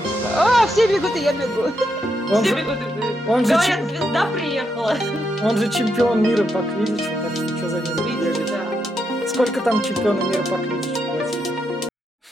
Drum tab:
CC |x---------------|----------------|----------------|----------------|
HH |x---x--xx--xx--x|x--xx--xx--xx--x|x--xx--xx--xx--x|x--xx--xx--xx--x|

CC |----------------|----------------|
HH |x--xx--xx--xx--x|x--xx--xx--xx--x|